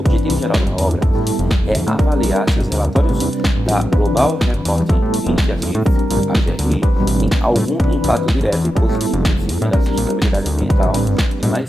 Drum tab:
HH |xxoxxxoxx-oxx-ox|xxoxxxoxxxoxx-ox|xxoxxxoxx-oxx-ox|xxoxxxoxx-oxx-ox|
SD |----o-------o---|----o-------o---|----o-------o---|----o-------o---|
BD |o---o---o---o---|o---o---o---o---|o---o---o---o---|o---o---o---o---|

HH |xxoxxxoxx-oxx-ox|xxoxxooxxxoxxxox|
SD |----o-------o---|-o--o-------o---|
BD |o---o---o---o---|o---o---o---o---|